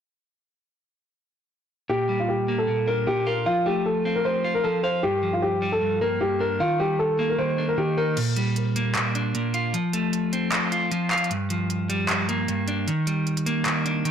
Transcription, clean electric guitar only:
1.89 2.67 A#2 medium
2.09 3.07 G3 medium
2.48 3.46 A#3 medium
2.68 3.06 A#2 medium
2.88 3.46 D4 medium
3.07 3.46 A#2 medium
3.27 3.46 F4 medium
3.46 4.24 F3 medium
3.66 4.64 A3 medium
4.05 5.03 C4 medium
4.25 4.63 F3 medium
4.44 4.83 F4 medium
4.64 5.03 F3 medium
4.84 5.03 F5 medium
5.03 5.81 G2 loud
5.23 6.21 F3 medium
5.62 6.01 G3 loud
5.82 6.20 G2 medium
6.01 6.60 A#3 medium
6.21 6.60 G2 medium
6.40 6.60 D4 medium
6.60 7.37 D#3 medium
6.80 7.78 G3 medium
7.19 8.17 A#3 loud
7.39 7.77 D#3 medium
7.58 7.97 D4 medium
7.78 8.17 D#3 medium
7.98 8.17 D#4 medium
8.17 8.94 A#2 medium
8.37 9.35 G3 medium
8.76 9.74 A#3 medium
8.95 9.33 A#2 medium
9.15 9.74 D4 medium
9.35 9.74 A#2 medium
9.54 9.74 F4 medium
9.74 10.51 F3 medium
9.94 10.92 A3 medium
10.33 11.31 C4 medium
10.52 10.90 F3 medium
10.72 11.11 F4 medium
10.92 11.31 F3 medium
11.11 11.31 F5 medium
11.31 12.08 G2 loud
11.50 12.48 F3 medium
11.89 12.28 G3 loud
12.09 12.47 G2 medium
12.29 12.88 A#3 medium
12.48 12.88 G2 medium
12.68 12.88 D4 medium
12.88 13.65 D#3 medium
13.07 14.05 G3 medium
13.46 14.11 A#3 loud
13.66 14.04 D#3 medium
13.86 14.11 D4 medium
14.05 14.11 D#3 medium

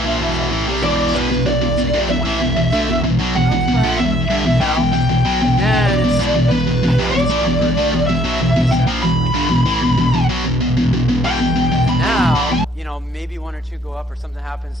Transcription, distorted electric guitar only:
0.05 0.20 A#2 medium
0.05 0.21 F3 loud
0.20 0.51 E2 loud
0.20 0.52 B2 loud
0.20 0.52 E3 loud
0.52 0.67 A2 medium
0.52 0.68 E3 medium
0.68 0.83 C3 medium
0.68 0.84 G3 loud
0.84 1.14 E2 loud
0.84 1.15 B2 medium
0.84 1.15 E3 loud
1.15 1.29 E2 medium
1.15 1.30 B2 loud
1.31 1.45 E2 medium
1.31 1.45 B2 medium
1.46 1.60 E2 medium
1.46 1.61 B2 medium
1.62 1.77 E2 medium
1.62 1.77 B2 medium
1.78 1.93 E2 medium
1.78 1.94 B2 medium
1.94 2.09 F2 medium
1.94 2.09 C3 medium
2.10 2.26 E2 medium
2.10 2.25 B2 medium
2.25 2.40 A2 medium
2.25 2.41 E3 loud
2.41 2.55 E2 medium
2.41 2.56 B2 medium
2.57 2.73 E2 medium
2.57 2.72 B2 medium
2.73 2.88 D3 loud
2.73 2.88 A3 loud
2.89 3.03 E2 medium
2.89 3.04 B2 medium
3.04 3.20 E2 medium
3.04 3.18 B2 medium
3.20 3.35 B2 medium
3.20 3.35 F#3 loud
3.36 3.51 E2 medium
3.36 3.51 B2 medium
3.52 3.67 E2 medium
3.52 3.67 B2 medium
3.68 3.84 E2 medium
3.68 3.83 B2 medium
3.83 3.98 A#2 medium
3.83 3.99 F3 loud
3.99 4.24 E2 medium
3.99 4.24 B2 medium
4.30 4.45 G2 loud
4.30 4.46 D3 loud
4.46 4.62 E2 medium
4.46 4.61 B2 medium
4.61 4.77 A2 medium
4.61 4.77 E3 loud
4.77 4.92 E2 medium
4.77 4.92 B2 medium
4.93 5.08 E2 medium
4.93 5.08 B2 medium
5.09 5.25 E2 medium
5.09 5.23 B2 medium
5.25 5.40 B2 loud
5.25 5.40 F#3 loud
5.41 5.56 E2 medium
5.41 5.56 B2 medium
5.57 5.72 E2 medium
5.57 5.72 B2 medium
5.73 5.87 E2 medium
5.73 5.88 B2 medium
5.89 6.03 E2 medium
5.89 6.04 B2 medium
6.04 6.19 E2 medium
6.04 6.20 B2 medium
6.20 6.34 E2 loud
6.20 6.35 B2 loud
6.36 6.50 E2 medium
6.36 6.50 B2 medium
6.51 6.66 E2 medium
6.51 6.66 B2 medium
6.67 6.82 E2 medium
6.67 6.82 B2 medium
6.83 6.98 E2 medium
6.83 6.98 B2 medium
6.98 7.14 F2 medium
6.98 7.14 C3 loud
7.15 7.31 E2 medium
7.15 7.29 B2 medium
7.30 7.45 A2 medium
7.30 7.45 E3 loud
7.46 7.60 E2 medium
7.46 7.61 B2 medium
7.61 7.78 E2 medium
7.61 7.77 B2 medium
7.77 7.92 D3 loud
7.77 7.93 A3 loud
7.93 8.07 E2 medium
7.93 8.08 B2 medium
8.09 8.25 E2 medium
8.09 8.23 B2 medium
8.24 8.39 B2 medium
8.24 8.40 F#3 loud
8.41 8.55 E2 medium
8.41 8.55 B2 medium
8.56 8.71 E2 medium
8.56 8.71 B2 medium
8.72 8.88 E2 medium
8.72 8.86 B2 medium
8.87 9.02 A#2 medium
8.87 9.03 F3 loud
9.03 9.29 E2 medium
9.03 9.29 B2 medium
9.34 9.49 G2 medium
9.34 9.50 D3 loud
9.50 9.66 E2 medium
9.50 9.65 B2 medium
9.66 9.81 A2 medium
9.66 9.82 E3 loud
9.82 9.96 E2 medium
9.82 9.96 B2 medium
9.97 10.12 E2 medium
9.97 10.13 B2 medium
10.14 10.30 E2 medium
10.14 10.28 B2 medium
10.29 10.44 B2 medium
10.29 10.45 F#3 loud
10.45 10.59 E2 medium
10.45 10.60 B2 medium
10.61 10.76 E2 medium
10.61 10.76 B2 medium
10.77 10.92 E2 medium
10.77 10.92 B2 medium
10.93 11.07 E2 medium
10.93 11.08 B2 medium
11.08 11.23 E2 medium
11.08 11.23 B2 medium
11.24 11.39 E2 loud
11.24 11.39 B2 loud
11.40 11.54 E2 medium
11.40 11.55 B2 medium
11.56 11.70 E2 medium
11.56 11.71 B2 medium
11.72 11.86 E2 medium
11.72 11.87 B2 medium
11.88 12.03 E2 medium
11.88 12.04 B2 medium
12.03 12.18 F2 medium
12.03 12.19 C3 loud
12.19 12.35 E2 medium
12.19 12.35 B2 medium
12.35 12.50 A2 loud
12.35 12.50 E3 loud
12.51 12.64 E2 medium
12.51 12.64 B2 medium

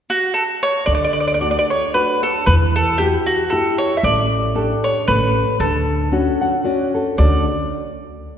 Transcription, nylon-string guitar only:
0.87 1.39 D3 soft
1.41 1.83 A3 soft
1.41 1.84 D4 soft
1.41 1.84 F#4 soft
1.94 2.37 A3 soft
1.94 2.37 D4 soft
1.94 2.37 F#4 soft
2.46 2.98 E3 soft
3.00 3.41 E4 soft
3.00 3.41 F#4 soft
3.00 3.42 G4 soft
3.52 3.94 E4 soft
3.52 3.94 F#4 soft
3.52 3.94 G4 soft
4.03 4.54 A3 soft
4.55 4.97 D4 soft
4.55 4.98 G4 soft
4.55 4.98 A4 soft
5.08 5.59 A3 medium
5.60 6.11 D3 soft
6.12 6.54 C#4 soft
6.12 6.54 D4 soft
6.12 6.55 F#4 soft
6.41 6.64 F#5 medium
6.64 7.07 C#4 soft
6.64 7.07 D4 soft
6.64 7.08 F#4 soft
6.64 6.92 D5 medium
6.95 7.17 A4 soft
7.17 7.44 D3 soft
7.17 7.44 A3 soft
7.17 7.45 C#4 soft
7.17 7.45 F#4 soft
7.17 7.45 A4 soft

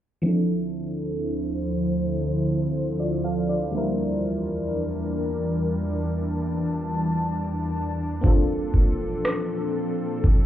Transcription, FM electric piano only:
0.22 3.69 F3 medium
0.22 3.70 C4 medium
0.22 3.70 D4 medium
0.26 2.21 E4 medium
0.26 2.22 A4 medium
3.00 3.23 F4 medium
3.00 3.23 D5 medium
3.24 3.48 A4 medium
3.24 3.48 F5 medium
3.49 3.97 F4 medium
3.49 3.97 D5 medium
3.71 7.69 G3 medium
3.71 7.70 A#3 medium
3.71 7.70 D4 medium
3.76 7.71 E4 medium
3.76 7.72 A#4 medium
8.21 10.46 A#3 medium
8.21 10.46 C4 medium
8.21 10.46 D4 medium
8.26 10.46 F4 medium
8.26 10.46 A4 medium

